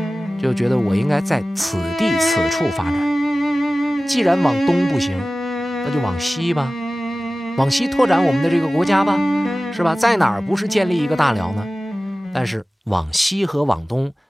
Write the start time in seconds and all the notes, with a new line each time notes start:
Already playing: E3 A3
0.26 G3
1.61 E4
2.83 D4
4.00 C#4
5.18 B3
6.40 A#3
7.59 C#4
8.83 G3 D4
9.45 B3
9.77 A3
10.07 G3
10.68 A3
10.99 B3
11.30 A3
11.91 G3
12.24 F#3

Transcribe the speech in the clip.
就觉得我应该在此地此处发展。既然往东不行，那就往西吧，往西拓展我们的这个国家吧，是吧？在哪儿不是建立一个大辽呢？但是往西和往东